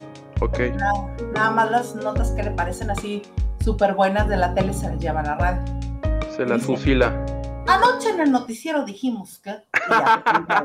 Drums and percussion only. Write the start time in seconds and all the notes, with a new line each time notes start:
0.15 closed hi-hat
0.37 kick, closed hi-hat
0.54 closed hi-hat
0.79 closed hi-hat
0.95 closed hi-hat
1.19 closed hi-hat
1.36 cross-stick, closed hi-hat
1.60 closed hi-hat
1.77 closed hi-hat
2.01 closed hi-hat
2.16 kick, closed hi-hat
2.43 closed hi-hat
2.58 cross-stick, closed hi-hat
2.82 closed hi-hat
2.98 cross-stick, closed hi-hat
3.24 closed hi-hat
3.38 kick, closed hi-hat
3.61 kick, closed hi-hat
3.79 closed hi-hat
4.03 closed hi-hat
4.19 kick, closed hi-hat
4.43 closed hi-hat
4.61 cross-stick, closed hi-hat
4.84 closed hi-hat
5.02 closed hi-hat
5.25 closed hi-hat
5.40 kick, closed hi-hat
5.67 closed hi-hat
5.82 closed hi-hat
6.05 kick, closed hi-hat
6.22 cross-stick, closed hi-hat
6.48 closed hi-hat
6.64 closed hi-hat
6.85 kick, closed hi-hat
7.03 closed hi-hat
7.28 closed hi-hat
7.44 closed hi-hat
7.67 closed hi-hat
7.85 cross-stick, closed hi-hat
8.08 closed hi-hat
8.26 closed hi-hat